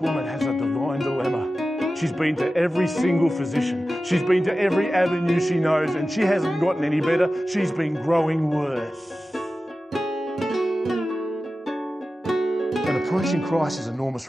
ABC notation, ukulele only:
X:1
M:4/4
L:1/8
Q:"Swing" 1/4=103
K:F#
V:1 name="Ukulele"
[CFGc] [CFc] [CFGc] [CFc] [CFGc] [CFc] [CFGc] [CFc] | [DFAB] [DFB] [DFAB] [DFB] [DFAB] [DFB] [DFAB] [DFB] | [CFAc] [CFc] [CFAc] [CFc] [CEGc] [CEc] [CEGc] [CEc] | [EFAc] [EFc] [EFAc] [EFc] [EFAc] [EFc] [EFAc] [EFc] |
[K:F#m] [EFAc] [EFc] [EFAc] [EFc] [EFAc] [EFc] [EFAc] [EFc] | [DFAc] [DFc] [DFAc] [DFc] [DFAc] [DFc] [DFAc] [DFc] |]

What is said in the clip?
woman has a divine dilemma. She's been to every single physician. She's been to every avenue she knows, and she hasn't gotten any better. She's been growing worse. And approaching Christ is enormous